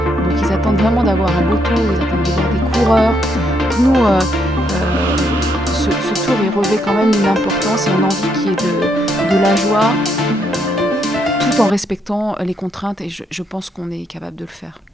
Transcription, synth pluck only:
\new Staff \with { instrumentName = "Synth pluck" } { \time 4/4 \key d \minor \tempo 4 = 123 f'16 d'16 d'16 e'16 d'16 g'16 a16 a'16 d'16 d'16 d'16 e'16 d'16 d''16 e'16 a'16 | d'16 f'16 f'16 e'16 a16 d''16 d'16 d''16 f'16 c'16 d'16 d'16 d'16 d'16 r16 d''16 | f'16 d'16 d'16 e'16 d'16 g'16 a16 a'16 d'16 d'16 d'16 a'16 d'16 d'16 d''16 d'16 | d'16 f'16 f'16 e'16 a16 d''16 d'16 d''16 f'16 c'16 d'16 d'16 d'16 d'16 d'16 d''16 |
f'16 d'16 d'16 e'16 d'16 g'16 a16 a'16 d'16 d'16 d'16 e'16 d'16 d''16 e'16 a'16 | d'16 f'16 f'16 e'16 a16 d''16 d'16 d''16 f'16 c'16 d'16 d'16 d'16 d'16 d'16 d''16 | }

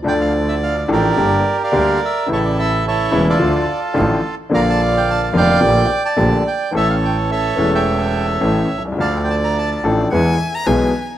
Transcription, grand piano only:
\new Staff \with { instrumentName = "Grand piano" } { \clef bass \time 4/4 \key d \minor \tempo 4 = 108 <d, d f a d' a'>4. <a,, a, f a d' a'>8 <g,, g, d g bes g'>8 r8 <d, d g bes g'>8 r8 | <a,, a, cis e a e'>4. <e,, e, cis e a e'>8 <d, d f a f'>8 r8 <a,, a, d f a f'>8 r8 | <bes,, bes, d f bes f'>4. <f,, f, d f bes f'>8 <bes,, bes, d a bes g'>8 r8 <bes,, bes, d a bes g'>8 r8 | <a,, a, e a cis' a'>4. <e,, e, e a cis' a'>4. <a,, a, e a cis' a'>8 r32 b,,32 c,32 cis,32 |
<d, d f a d' a'>4. <a,, a, f a d' a'>8 <e, e gis b gis'>8 r8 <b,, b, e gis b gis'>8 r8 | }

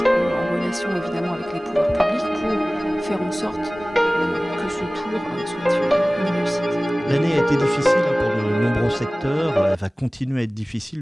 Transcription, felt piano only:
\new Staff \with { instrumentName = "Felt piano" } { \time 4/4 \key f \dorian \tempo 4 = 123 c''2 r4. d''8 | ees''2 r2 | bes'2 r4. c''8 | d''2 r4 bes'8 aes'8 |
c''2 r4. d''8 | }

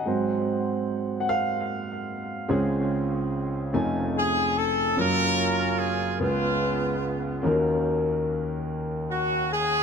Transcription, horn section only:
\new Staff \with { instrumentName = "Horn section" } { \time 6/8 \key des \major \tempo 4. = 49 << { r2. | r2 gis'8 a'8 | bes'4 aes'8 f'4 r8 | r2 ges'8 aes'8 | } \\ { r2. | r2. | <des' f'>4. <aes ces'>4. | r2. | } >> }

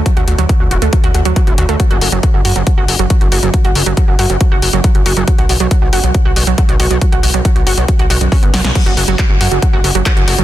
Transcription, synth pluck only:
\new Staff \with { instrumentName = "Synth pluck" } { \time 4/4 \key b \lydian \tempo 4 = 138 fis16 fis'16 fis'16 fis16 fis16 fis'16 fis'16 a16 fis16 fis'16 fis'16 fis16 fis16 fis'16 fis'16 a16 | fis16 fis'16 fis'16 fis16 fis16 fis'16 fis'16 fis16 fis16 fis'16 fis'16 fis16 fis16 fis'16 fis'16 fis16 | fis16 fis'16 fis'16 fis16 fis16 fis'16 fis'16 fis16 fis16 fis'16 fis'16 fis16 fis16 fis'16 fis'16 fis16 | fis16 fis'16 fis'16 fis16 fis16 fis'16 fis'16 fis16 fis16 fis'16 fis'16 fis16 fis16 fis'16 fis'16 fis16 |
fis16 fis'16 fis'16 fis16 fis16 fis'16 fis'16 fis16 fis16 fis'16 fis'16 fis,16 cis'16 b16 fis16 cis16 | fis16 fis'16 fis'16 fis16 r16 fis'16 fis'16 fis16 fis16 fis'16 fis'16 fis16 fis16 fis'16 fis'16 fis16 | }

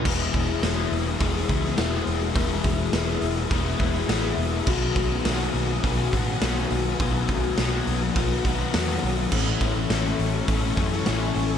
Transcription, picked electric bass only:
\new Staff \with { instrumentName = "Picked electric bass" } { \clef bass \time 4/4 \key e \major \tempo 4 = 104 e,,8 e,,8 e,,8 e,,8 e,,8 cis,8 e,,8 e,,8 | e,,8 e,,8 e,,8 e,,8 e,,8 e,,8 a,,8 e,,8 | b,,8 b,,8 b,,8 b,,8 b,,8 a,8 b,,8 b,,8 | b,,8 b,,8 b,,8 b,,8 b,,8 b,,8 e,8 b,,8 |
a,,8 a,,8 a,,8 a,,8 a,,8 fis,8 a,,8 a,,8 | }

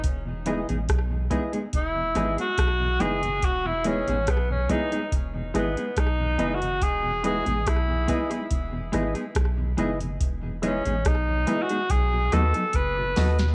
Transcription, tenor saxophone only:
\new Staff \with { instrumentName = "Tenor saxophone" } { \time 4/4 \key e \major \tempo 4 = 71 r2 e'8. fis'8. gis'8 | fis'16 e'16 cis'8 b16 cis'16 dis'8 r8 b8 \tuplet 3/2 { dis'4 fis'8 } | gis'8 gis'8 e'4 r2 | r8 cis'8 \tuplet 3/2 { dis'4 fis'8 } gis'8 a'8 b'4 | }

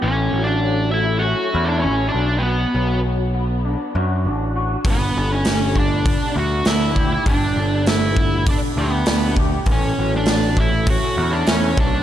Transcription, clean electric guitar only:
\new Staff \with { instrumentName = "Clean electric guitar" } { \time 4/4 \key a \mixolydian \tempo 4 = 100 a,8 fis8 fis8 a8 cis'8 e'8 cis'8 b,8 | b,8 fis8 fis8 b8 d'8 fis'8 d'8 fis'8 | g,8 d8 g8 b8 d'4 d'8 g'8 | g,8 d8 g8 b8 d'8 g'8 d'8 g'8 |
a,8 fis8 fis8 a8 cis'8 e'8 cis'8 b,8 | }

